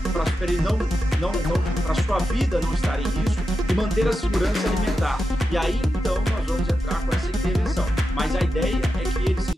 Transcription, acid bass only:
0.05 0.11 F#3 medium
0.16 0.18 F4 loud
0.27 0.31 F3 medium
0.48 0.50 F3 medium
0.59 0.65 D#3 medium
0.69 0.72 F3 medium
0.80 0.84 F4 medium
0.91 0.95 F3 medium
1.34 1.38 F4 loud
1.44 1.50 D#3 medium
1.66 1.72 F3 medium
1.77 1.81 F3 medium
1.98 2.02 F3 medium
2.19 2.23 F3 loud
2.41 2.45 F#4 medium
2.62 2.65 F3 medium
2.73 2.75 F3 medium
2.84 2.88 F3 medium
3.05 3.09 G#3 medium
3.16 3.22 D#3 medium
3.27 3.32 G#3 loud
3.37 3.41 F3 medium
3.48 3.54 F#3 medium
3.59 3.61 F4 loud
3.70 3.73 F3 medium
3.91 3.93 F3 medium
4.02 4.07 D#3 medium
4.12 4.15 F3 medium
4.23 4.27 F4 medium
4.34 4.38 F3 medium
4.55 4.78 F#3 medium
4.77 4.82 F3 medium
4.87 4.90 F#3 loud
4.98 5.02 F3 loud
5.20 5.22 F#3 loud
5.30 5.34 C4 loud
5.41 5.43 F3 medium
5.52 5.56 F#3 medium
5.62 5.66 F#4 medium
5.84 5.88 D#3 medium
5.95 5.98 F#3 medium
6.05 6.08 F#3 loud
6.27 6.30 F3 medium
6.59 6.63 F3 loud
6.91 6.93 F#3 loud
7.12 7.18 F3 loud
7.23 7.27 F4 medium
7.34 7.36 G#3 loud
7.44 7.48 F3 loud
7.55 7.67 F3 medium
7.66 7.72 F4 medium
7.77 7.81 F3 loud
8.19 8.22 G#3 loud
8.30 8.36 C4 medium
8.41 8.45 F3 loud
8.62 8.65 F#3 loud
8.73 8.77 C4 loud
8.84 8.86 F3 medium
8.95 8.98 F#3 medium
9.05 9.09 F#4 medium
9.27 9.31 D#3 medium
9.37 9.41 F#3 medium
9.48 9.50 F#3 loud

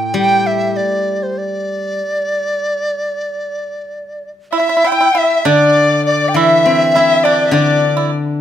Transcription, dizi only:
0.00 0.16 G5 medium
0.18 0.48 G5 medium
0.46 0.78 E5 medium
0.76 1.24 D5 medium
1.23 1.39 C5 medium
1.38 4.30 D5 medium
4.55 4.89 E5 medium
4.88 5.19 G5 medium
5.18 5.48 E5 medium
5.47 6.05 D5 medium
6.06 6.30 D5 medium
6.28 6.37 G5 medium
6.35 7.25 E5 medium
7.24 7.52 D5 medium
7.53 8.07 D5 medium

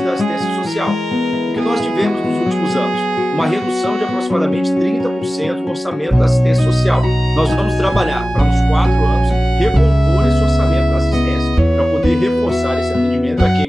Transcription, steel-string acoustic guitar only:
0.00 0.19 F#3 soft
0.00 0.60 C#4 soft
0.19 0.40 G#3 soft
0.40 0.64 F#3 soft
0.64 2.41 E3 soft
0.87 2.00 G#3 soft
1.11 1.54 B3 soft
1.33 1.78 E4 soft
1.56 2.23 B3 soft
1.79 2.42 E4 soft
2.01 2.41 G#3 soft
2.24 2.68 B3 soft
2.46 4.28 F#3 soft
2.69 3.38 B3 soft
2.93 3.16 F#4 soft
3.17 4.24 F#4 soft
3.39 3.60 B3 soft
3.62 3.83 B3 soft
3.84 4.06 B3 soft
4.08 4.30 B3 soft
4.30 9.75 F#3 soft
4.52 5.66 C#4 soft
4.76 5.20 F#4 soft
5.00 5.42 A#4 soft
5.21 5.89 F#4 soft
5.44 6.06 A#4 soft
5.67 6.06 C#4 soft
5.91 6.07 F#4 soft
6.13 7.88 B2 medium
6.60 7.48 D#4 soft
7.04 7.88 F#4 medium
7.49 7.88 D#4 soft
7.95 9.70 A#2 medium
8.40 9.29 C#4 soft
8.85 9.70 F#4 soft
9.30 9.70 C#4 soft
9.76 11.57 C#3 medium
10.21 11.12 B3 medium
10.67 11.52 E4 soft
11.13 12.02 B3 medium
11.57 13.34 E3 medium
12.03 12.93 B3 medium
12.49 13.34 F#4 soft
12.95 13.39 B3 soft
13.38 13.65 F#3 medium

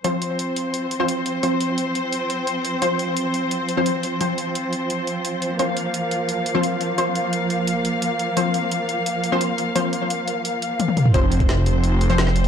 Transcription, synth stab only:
0.04 0.98 F3 medium
0.04 0.98 C4 medium
0.04 0.98 C5 medium
1.00 1.10 F3 medium
1.00 1.10 C4 medium
1.00 1.10 C5 loud
1.43 1.59 F3 medium
1.43 1.59 C4 medium
1.43 1.59 C5 medium
2.82 3.75 F3 medium
2.82 3.75 C4 medium
2.82 3.75 C5 medium
3.77 3.87 F3 medium
3.77 3.87 C4 medium
3.77 3.87 C5 loud
4.21 4.37 F3 medium
4.21 4.37 C4 medium
4.21 4.37 C5 medium
5.59 6.53 F3 medium
5.59 6.53 C4 medium
5.59 6.53 C5 medium
6.55 6.65 F3 medium
6.55 6.65 C4 medium
6.55 6.65 C5 loud
6.98 7.14 F3 medium
6.98 7.14 C4 medium
6.98 7.14 C5 medium
8.37 9.30 F3 medium
8.37 9.30 C4 medium
8.37 9.30 C5 medium
9.32 9.42 F3 medium
9.32 9.42 C4 medium
9.32 9.42 C5 loud
9.75 9.92 F3 medium
9.75 9.92 C4 medium
9.75 9.92 C5 medium
11.14 12.08 F3 medium
11.14 12.08 C4 medium
11.14 12.08 C5 medium
12.10 12.20 F3 medium
12.10 12.20 C4 medium
12.10 12.20 C5 loud

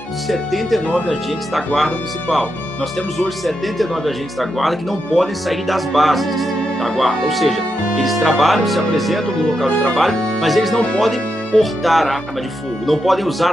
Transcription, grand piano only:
0.00 0.11 G#3 soft
0.00 0.11 C#4 soft
0.00 0.10 B4 soft
0.08 0.83 D2 medium
0.84 1.62 F#3 soft
0.84 1.62 F#4 soft
0.84 1.62 A4 soft
1.66 2.53 B1 medium
1.66 2.52 F#3 soft
1.66 2.52 F#4 soft
1.66 2.52 B4 soft
2.56 3.46 C#2 medium
3.49 4.37 F3 soft
3.49 4.37 C#4 soft
3.49 4.37 G#4 soft
4.42 5.27 F3 soft
4.42 5.27 C#4 soft
4.42 5.27 G#4 soft
5.32 6.10 F#2 medium
6.12 6.94 F#3 medium
6.12 6.94 C#4 medium
6.12 6.95 A4 medium
6.99 7.74 F#3 medium
6.99 7.74 C#4 medium
6.99 7.75 A4 medium
7.78 8.52 G#2 medium
8.55 9.27 F3 medium
8.55 9.27 B3 medium
8.55 9.27 G#4 medium
9.32 10.02 F3 medium
9.32 10.02 B3 medium
9.32 10.03 G#4 medium
10.07 10.81 A2 medium
10.84 11.57 A3 soft
10.84 11.57 C#4 medium
10.84 11.57 F#4 medium
11.61 12.39 B1 medium
11.61 12.37 G#3 soft
11.61 12.37 D4 soft
11.61 12.38 G#4 soft
12.41 13.20 C#2 soft
13.24 13.51 G#3 soft
13.24 13.51 F#4 soft
13.24 13.51 G#4 soft

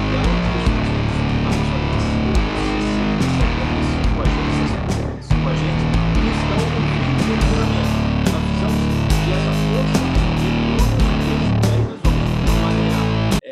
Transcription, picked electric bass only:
0.00 0.21 G#1 medium
0.25 0.64 A#1 medium
0.67 2.32 D1 medium
2.35 3.16 G#1 medium
3.20 3.40 F1 medium
3.41 4.00 D#1 medium
4.04 4.24 D1 medium
4.25 4.65 D1 medium
4.69 5.08 D1 medium
5.31 5.90 D#1 loud
5.94 6.14 A1 loud
6.15 6.55 D1 medium
6.58 6.77 D#1 medium
6.79 6.99 D1 medium
7.00 7.20 F1 medium
7.21 7.41 D1 medium
7.41 9.07 D1 medium
9.10 9.91 G#1 medium
9.95 10.15 F1 loud
10.15 10.75 D#1 loud
10.79 10.99 D1 medium
11.00 11.39 D1 loud
11.43 11.82 D1 medium
12.05 12.44 D#1 loud
12.47 13.28 A1 loud
13.32 13.39 G#1 loud

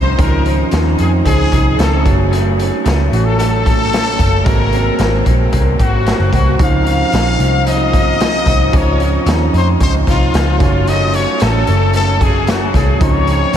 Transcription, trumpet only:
0.00 0.20 C5 loud
0.21 0.70 A#4 medium
1.00 1.12 G#4 medium
1.26 1.82 G#4 loud
1.80 2.20 A4 medium
3.13 3.26 F#4 medium
3.25 3.38 A4 medium
3.38 4.46 A4 loud
4.44 5.25 A#4 loud
5.81 6.30 F#4 medium
6.34 6.58 F#4 medium
6.63 7.64 F5 loud
7.68 8.78 D#5 loud
8.76 9.28 C#5 medium
9.56 9.68 C5 medium
9.83 9.94 C5 loud
10.09 10.58 F4 medium
10.63 10.90 F4 medium
10.89 11.16 D#5 loud
11.15 11.44 C#5 medium
11.42 11.95 A4 loud
11.95 12.24 A4 loud
12.23 12.51 G#4 loud
12.50 12.77 F#4 medium
12.76 13.02 G#4 medium
13.02 13.56 C#5 loud

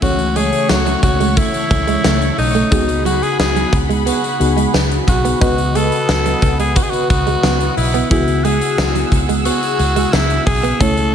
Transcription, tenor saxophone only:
0.02 0.38 F#4 loud
0.36 0.71 G#4 loud
0.69 1.03 F#4 loud
1.03 1.39 F#4 loud
1.37 2.38 E4 loud
2.38 3.02 D#4 medium
3.06 3.24 F#4 medium
3.23 3.39 G#4 medium
3.39 3.77 G#4 loud
4.08 4.71 F#4 medium
5.09 5.40 F#4 medium
5.42 5.77 F#4 loud
5.76 6.59 A4 loud
6.59 6.78 G#4 loud
6.77 6.84 F#4 medium
6.83 6.91 G#4 medium
6.90 7.09 F#4 loud
7.10 7.73 F#4 loud
7.77 8.08 E4 medium
8.11 8.46 E4 medium
8.44 9.12 G#4 medium
9.45 10.14 F#4 loud
10.13 10.45 E4 loud
10.46 10.81 G#4 loud
10.80 11.13 A4 loud

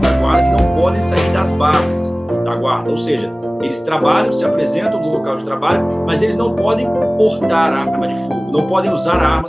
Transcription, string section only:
0.00 0.58 D3 medium
0.00 0.57 G3 medium
0.00 0.55 C4 medium
0.00 0.58 E4 medium
0.60 2.28 C3 medium
0.60 2.28 F3 medium
0.60 2.28 A3 medium
0.60 2.28 F4 medium

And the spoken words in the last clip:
da Guarda que não podem sair das bases da Guarda, ou seja, eles trabalham, se apresentam no local de trabalho, mas eles não podem portar arma de fogo, não podem usar a arma